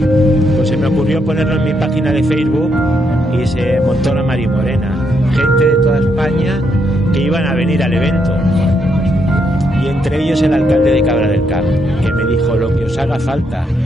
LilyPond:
<<
  \new Staff \with { instrumentName = "Harp" } { \time 6/8 \key ees \dorian \tempo 4. = 45 <aes' c''>4. ees''4. | f''4 c''8 aes'4. | bes'4. b'4 d''8 | e''4. f''4 ees''8 |
c''4. bes'4. | }
  \new Staff \with { instrumentName = "Harp" } { \time 6/8 \key ees \dorian <aes, g c' ees'>8 ees8 g8 bes8 ees'8 bes8 | f,8 c8 g8 c'8 f'8 c'8 | bes,8 g8 <c' d'>8 g,8 f8 <a e'>8 | e,8 fis8 <gis cis'>8 des,8 bes8 <ces' ees'>8 |
ees,8 bes,8 aes8 bes8 des'8 bes8 | }
>>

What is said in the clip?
Pues se me ocurrió ponerlo en mi página de Facebook y se montó la Marimorena. Gente de toda España que iban a venir al evento. Y entre ellos el alcalde de Cabra del Camp, que me dijo lo que os haga falta.